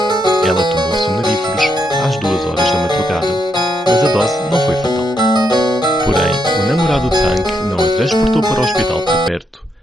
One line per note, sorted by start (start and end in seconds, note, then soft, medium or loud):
0.00 0.16 G#3 soft
0.00 1.19 C#4 soft
0.10 0.24 A4 medium
0.24 0.51 F#3 medium
0.24 0.41 G#4 medium
0.43 0.58 A4 medium
0.56 0.83 E3 soft
0.56 0.74 B4 medium
0.77 0.92 C#5 medium
0.91 1.17 G#3 soft
0.91 1.20 B4 medium
1.24 1.50 F#3 soft
1.24 2.52 C#4 soft
1.24 1.41 C#5 medium
1.44 1.59 E5 medium
1.57 1.83 D#3 soft
1.57 1.74 F#5 medium
1.77 1.91 G#5 medium
1.90 2.16 C#3 soft
1.90 2.47 A5 medium
2.24 2.50 D#3 soft
2.57 2.83 F3 medium
2.57 3.84 C#4 soft
2.57 3.42 G#5 medium
2.90 3.15 D3 medium
3.22 3.48 F#3 soft
3.54 3.80 F3 medium
3.54 3.83 G#5 medium
3.86 4.13 F#3 medium
3.86 6.41 C#4 soft
3.86 4.04 F#5 medium
4.05 4.21 D#5 medium
4.20 4.46 D#3 medium
4.20 4.54 E5 medium
4.52 4.78 C#3 medium
4.52 5.09 F#5 medium
4.84 5.10 B2 medium
5.17 5.43 A2 medium
5.17 5.34 E5 medium
5.36 5.51 D#5 medium
5.50 5.76 B2 medium
5.50 5.79 C#5 medium
5.82 6.07 D#3 medium
5.82 5.99 E5 medium
6.00 6.15 F#5 medium
6.13 6.39 C#3 soft
6.13 6.31 A4 medium
6.32 6.47 C#5 medium
6.45 6.72 D#3 medium
6.45 9.05 B3 soft
6.45 7.04 B4 medium
6.78 7.06 E3 medium
7.11 7.39 F#3 medium
7.11 7.80 G#5 loud
7.45 7.72 G#3 medium
7.78 8.05 F#3 medium
7.78 8.45 F#5 medium
8.11 8.37 A3 medium
8.43 8.69 G#3 medium
8.43 8.61 A5 medium
8.63 8.78 G#5 medium
8.75 9.01 F#3 medium
8.75 9.05 F#5 medium
9.07 9.28 E3 medium
9.07 9.28 B3 soft
9.07 9.25 E5 medium